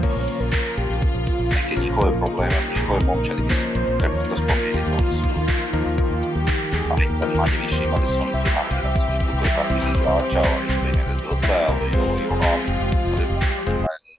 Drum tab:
CC |x---------------|----------------|----------------|----------------|
HH |xxxxxxxxxxxxxxxx|xxxxxxxxxxxxxxxx|xxxxxxxxxxxxxxxx|xxxxxxxxxxxxxxxx|
CP |----x-------x---|----x-x-----x---|----x-------x---|----x-x-----x---|
BD |o---o---o-o-o---|o---o---o---o---|o---o---o-o-o---|o---o---o---o---|

CC |----------------|----------------|----------------|
HH |xxxxxxxxxxxxxxxx|xxxxxxxxxxxxxxxx|xxxxxxxxxxxxxxxx|
CP |----x-------x---|----x-x-----x---|----x-------x---|
BD |o---o---o-o-o---|o---o---o---o---|o---o---o-o-o---|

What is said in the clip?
neke njihove probleme u njihove momčadi, mislim, treba to spomenuti, oni su a već sad manje više imali su oni tu nagledali su oni tu koje kakvih igrača, ovaj, što im je nedostajalo i ovo i ono, ali, ali realno njima je